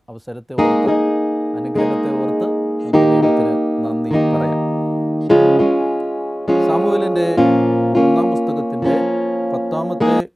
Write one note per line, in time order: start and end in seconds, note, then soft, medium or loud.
0.58 0.87 G#3 medium
0.58 0.88 A#3 medium
0.58 0.87 D#4 medium
0.58 0.86 G#4 medium
0.87 1.77 A#3 soft
0.87 1.78 D#4 soft
0.87 1.76 G#4 soft
1.76 2.93 G#3 soft
1.76 2.93 A#3 medium
1.76 2.93 D#4 soft
1.76 2.94 G#4 medium
2.93 3.23 D#3 medium
2.93 3.23 A#3 medium
2.93 3.22 D#4 medium
2.93 3.21 G4 medium
3.22 4.12 A#3 soft
3.22 4.12 D#4 soft
3.22 4.11 G4 soft
4.11 5.29 D#3 soft
4.11 5.30 A#3 medium
4.11 5.30 D#4 medium
4.15 5.30 G4 medium
5.29 5.59 C#3 medium
5.29 5.60 F3 medium
5.29 5.60 G#3 medium
5.29 5.59 C#4 medium
5.29 5.58 F4 medium
5.59 6.47 G#3 soft
5.59 6.48 C#4 soft
5.59 6.49 F4 medium
6.48 7.38 F3 soft
6.48 7.37 G#3 medium
6.48 7.37 C#4 medium
6.48 7.37 F4 medium
7.37 7.97 A#2 medium
7.37 7.97 F3 soft
7.37 7.96 A#3 medium
7.37 7.95 C#4 medium
7.37 7.94 F4 medium
7.95 8.84 A#3 soft
7.95 8.84 C#4 soft
7.95 8.84 F4 medium
8.82 10.00 F3 medium
8.82 10.01 A#3 medium
8.82 10.01 C#4 medium
8.86 10.02 F4 medium
10.00 10.20 G#3 medium
10.00 10.20 A#3 medium
10.00 10.20 D#4 medium
10.00 10.20 G#4 medium